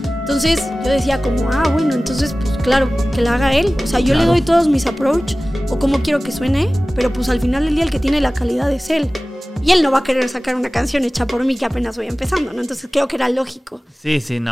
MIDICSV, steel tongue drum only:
0, 0, Header, 1, 2, 480
1, 0, Start_track
1, 0, Tempo, 535714
1, 35, Time_signature, 4, 2, 24, 8
1, 12616, End_track
2, 0, Start_track
2, 0, Title_t, "Steel tongue drum"
2, 0, Program_c, 0, 114
2, 29, Note_on_c, 0, 56, 103
2, 154, Note_off_c, 0, 56, 0
2, 511, Note_on_c, 0, 56, 104
2, 635, Note_off_c, 0, 56, 0
2, 748, Note_on_c, 0, 56, 74
2, 874, Note_off_c, 0, 56, 0
2, 990, Note_on_c, 0, 51, 92
2, 1115, Note_off_c, 0, 51, 0
2, 1118, Note_on_c, 0, 68, 100
2, 1226, Note_off_c, 0, 68, 0
2, 1469, Note_on_c, 0, 56, 102
2, 1594, Note_off_c, 0, 56, 0
2, 1597, Note_on_c, 0, 54, 81
2, 1664, Note_off_c, 0, 54, 0
2, 1948, Note_on_c, 0, 56, 96
2, 2074, Note_off_c, 0, 56, 0
2, 2429, Note_on_c, 0, 57, 105
2, 2554, Note_off_c, 0, 57, 0
2, 2669, Note_on_c, 0, 56, 77
2, 2794, Note_off_c, 0, 56, 0
2, 2915, Note_on_c, 0, 51, 97
2, 3037, Note_off_c, 0, 51, 0
2, 3044, Note_on_c, 0, 68, 100
2, 3149, Note_off_c, 0, 68, 0
2, 3395, Note_on_c, 0, 57, 106
2, 3517, Note_off_c, 0, 57, 0
2, 3525, Note_on_c, 0, 54, 82
2, 3588, Note_off_c, 0, 54, 0
2, 3873, Note_on_c, 0, 56, 89
2, 3996, Note_off_c, 0, 56, 0
2, 4356, Note_on_c, 0, 57, 95
2, 4478, Note_off_c, 0, 57, 0
2, 4600, Note_on_c, 0, 56, 76
2, 4720, Note_off_c, 0, 56, 0
2, 4837, Note_on_c, 0, 51, 97
2, 4958, Note_off_c, 0, 51, 0
2, 4963, Note_on_c, 0, 68, 96
2, 5069, Note_off_c, 0, 68, 0
2, 5319, Note_on_c, 0, 57, 87
2, 5439, Note_off_c, 0, 57, 0
2, 5446, Note_on_c, 0, 54, 75
2, 5508, Note_off_c, 0, 54, 0
2, 12616, End_track
0, 0, End_of_file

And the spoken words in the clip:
Entonces yo decía como, ah, bueno, entonces pues claro, que la haga él. O sea, yo le doy todos mis approach o cómo quiero que suene, pero pues al final del día el que tiene la calidad es él. Y él no va a querer sacar una canción hecha por mí que apenas voy empezando, ¿no? Entonces creo que era lógico. Sí, sí, no.